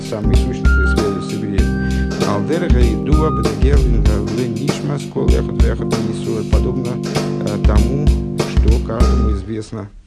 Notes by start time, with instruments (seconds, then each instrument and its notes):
Already playing: tine electric piano D#3 G3 C4 G4
0.05 closed hi-hat
0.23 upright bass A#1, tine electric piano D#3 G3 C4 G4
0.34 kick, closed hi-hat
0.64 upright bass C2, flute F6, kick, closed hi-hat
0.84 tine electric piano D#3 G3 C4 G4
0.96 flute D#6, cross-stick, snare, closed hi-hat, tambourine
1.29 closed hi-hat
1.58 upright bass C2, tine electric piano D#3 G3 C4 G4, flute G6, kick, closed hi-hat
1.90 closed hi-hat
2.10 snare
2.18 tine electric piano D#3 G3 C4 G4, cross-stick, snare, closed hi-hat, tambourine
2.52 closed hi-hat
2.70 upright bass A#1, kick
2.81 tine electric piano D#3 G3 C4 G4, kick, closed hi-hat
3.12 upright bass C2, flute D#6, kick, closed hi-hat
3.43 cross-stick, snare, closed hi-hat, tambourine
3.62 kick
3.73 upright bass G1, kick, closed hi-hat
4.05 tine electric piano D3 G3 B3 F4, kick, closed hi-hat
4.26 snare
4.37 closed hi-hat
4.56 closed hi-hat
4.67 cross-stick, snare, closed hi-hat, tambourine
5.00 closed hi-hat
5.16 tine electric piano D3 G3 B3 F4
5.28 kick, closed hi-hat
5.60 kick, closed hi-hat
5.78 tine electric piano D3 G3 B3 F4
5.91 cross-stick, snare, closed hi-hat, tambourine
6.24 open hi-hat
6.52 tine electric piano D3 G3 B3 F4, kick, closed hi-hat
6.85 closed hi-hat
7.03 snare, closed hi-hat
7.14 tine electric piano D3 G3 B3 F4, cross-stick, snare, closed hi-hat, tambourine
7.47 closed hi-hat
7.64 kick
7.76 tine electric piano D3 G3 B3 F4, kick, closed hi-hat
8.07 kick, closed hi-hat
8.38 cross-stick, snare, closed hi-hat, tambourine
8.57 kick
8.68 kick, closed hi-hat
9.00 upright bass C2, tine electric piano D#3 G3 C4 G4, flute D#6, kick, snare, tambourine